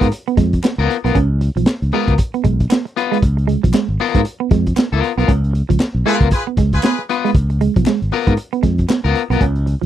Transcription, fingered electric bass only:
0.01 G#2
0.37 F2
0.78 C#2
1.04 B1
1.15 C#2
1.56 B1
1.82 C#2
2.08 C#2
2.45 B1
3.22 C#2
3.64 B1
3.89 G#1
4.15 G#2
4.51 F2
4.77 muted fingered electric bass stroke
4.92 C#2
5.18 B1
5.28 C#2
5.70 C#2
5.94 B1
6.20 C#2
6.57 C#2
7.34 C#2
7.76 B1
8.02 G#1
8.27 G#2
8.63 F2
8.90 muted fingered electric bass stroke
9.04 C#2
9.30 B1
9.41 C#2
9.82 C#2

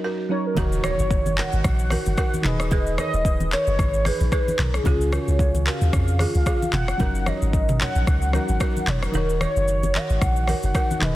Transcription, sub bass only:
0.57 D#1
1.00 F#1
1.53 G#1
1.64 A#1
2.07 F#1
2.45 D#1
3.14 D#1
3.67 F#1
3.79 G#1
4.21 A#1
4.59 B1
4.86 C#2
5.28 C#2
5.81 D#2
5.93 F2
6.35 C#2
6.73 F1
7.00 F#1
7.42 G#1
7.96 A#1
8.07 C#2
8.49 G#1
8.87 F1
9.14 D#1
9.56 F#1
10.10 G#1
10.22 A#1
10.64 F#1
11.02 D#1

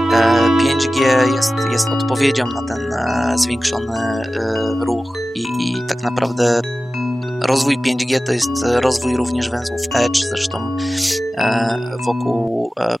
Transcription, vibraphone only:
0.10 A4
0.39 C#4
0.69 G#4
0.98 C#4
1.57 A4
1.87 C#4
2.17 A4
2.46 C#4
2.76 G#4
3.07 B3
3.66 G#4
3.96 C#4
4.26 G#4
4.56 C#4
5.15 A4
5.45 B3
5.74 F#4
6.04 B3
6.64 G#4
6.94 B3
7.23 F#4
7.54 B3
8.13 G#4
8.42 C#4
8.73 G#4
9.02 B3
9.62 G#4
9.91 C#4
10.22 G#4
10.51 C#4
11.11 A4
11.40 B3
11.70 F#4
11.99 B3

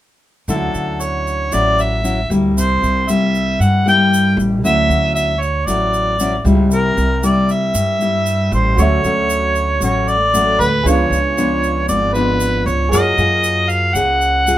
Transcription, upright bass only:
0.48 D2
0.74 D2
1.52 A1
2.30 D2
2.57 C2
2.83 C2
3.60 G2
4.37 A1
4.63 D2
4.89 D2
5.67 A1
6.45 C#2
6.70 C2
6.97 C2
7.74 G2
8.52 A1
8.77 D2
9.04 D2
9.80 A1
10.59 D2
10.84 C#2
11.10 C#2
11.89 G#1
12.66 C#2
12.92 F#2
13.18 F#2
13.95 C#2

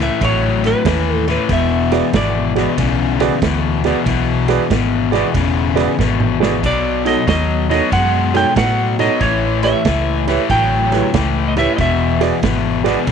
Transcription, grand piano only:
1.92 F#4 G#4 B4 D5
2.55 F#4 G#4 B4 D5
3.21 F#4 G#4 B4 D5
3.85 F#4 G#4 B4 D5
4.49 F#4 G#4 B4 D5
5.12 F#4 G#4 B4 D5
5.76 F#4 G#4 B4 D5
6.40 F#4 G#4 B4 D5
7.05 D#4 F#4 A4 C#5
7.70 D#4 F#4 A4 C#5
8.34 D#4 F#4 A4 C#5
8.99 D#4 F#4 A4 C#5
9.63 E4 G4 B4 C#5
10.27 E4 G4 B4 C#5
10.92 E4 G4 B4 C#5
11.56 E4 G4 B4 C#5
12.21 F#4 G#4 B4 D5
12.84 F#4 G#4 B4 D5

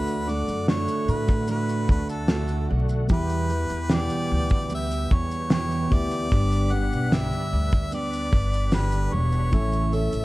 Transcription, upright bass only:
Already playing: D2
0.48 F#2
1.08 A2
1.89 D2
2.70 B1
3.10 E2
3.70 E2
4.31 D2
5.11 E2
5.92 D2
6.32 G1
6.93 B1
7.53 D2
8.33 G1
9.13 E1
9.53 A1
10.13 A1

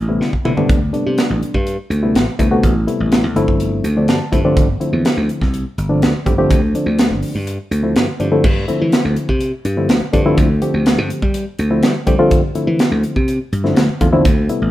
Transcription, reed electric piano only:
0.09 C3 G3 A3 B3 E4
0.45 C3 G3 A3 B3 E4
0.57 C3 G3 A3 B3 D4
0.93 C3 G3 A3 B3 D4
2.03 C3 G3 A3 B3 E4
2.39 C3 G3 A3 B3 E4
2.51 C3 G3 A3 B3 F#4
2.87 C3 G3 A3 B3 E4
3.36 D3 F3 A3 C4 E4
3.97 D3 F3 A3 C4 D4
4.09 A5
4.32 D3 F3 A3 C4 E4
4.45 D3 F3 A3 C4 D4
4.80 D3 F3 A3 C4 E4
5.89 D3 F3 A3 C4 D4
6.26 D3 F3 A3 C4 G4
6.38 D3 F3 A3 C4 G4
6.75 D3 F3 A3 C4 D4
7.83 D3 F3 A3 C4 E4
8.20 D3 F3 A3 C4 D4
8.32 D3 F3 A3 C4 E4
8.68 D3 F3 A3 C4 E4
9.77 D3 F3 A3 C4 E4
10.13 D3 F3 A3 C4 D4
10.25 D3 F3 A3 C4 E4
10.62 D3 F3 A3 C4 G4
11.71 D3 F3 A3 C4 E4
12.07 D3 F3 A3 C4 G4
12.19 D3 F3 A3 C4 F4
12.55 D3 F3 A3 C4 E4
13.64 D3 F3 A3 C4 E4
14.01 D3 F3 A3 C4 F4
14.13 D3 F3 A3 C4 E4
14.50 C3 G3 A3 B3 E4

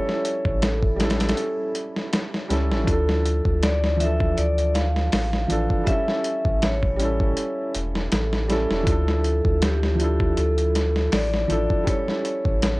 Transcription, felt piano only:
Already playing: G3 C#4 E4 A4
0.96 G3 C#4
1.02 E4 A4
2.48 G3 C#4 E4
2.52 A4
2.84 F3 D4
2.90 E4 A4
3.97 F3 D4
4.02 E3 A4
5.48 E3 F3 D4
5.52 A4
5.84 G3 C#4
5.89 E4 A4
6.96 G3 C#4
7.02 E4 A4
8.48 G3 C#4 E4
8.52 A4
8.83 F3 D4
8.89 E4 A4
9.95 F3 D4
10.01 E4 A4
11.48 F3 D4 E4
11.52 A4
11.83 G3 C#4
11.89 E4 A4

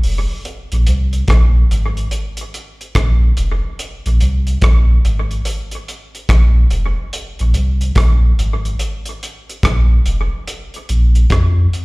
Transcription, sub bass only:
0.04 F1
0.72 A#1
0.88 C2
1.28 A#1
1.71 G#1
2.96 A#1
3.38 F1
4.06 A#1
4.22 C2
4.62 A#1
5.05 G#1
6.29 A#1
6.72 F1
7.40 A#1
7.55 C2
7.96 A#1
8.39 G#1
9.64 A#1
10.06 F1
10.90 A#1
11.31 F2

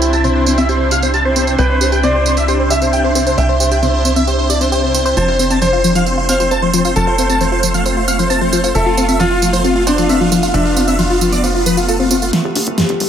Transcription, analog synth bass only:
Already playing: C2
1.59 C2
3.38 C2
5.17 F1
6.96 F1
8.75 F1
10.54 F1
12.44 G1
12.56 G1
12.67 G1
12.89 G1
13.00 G1

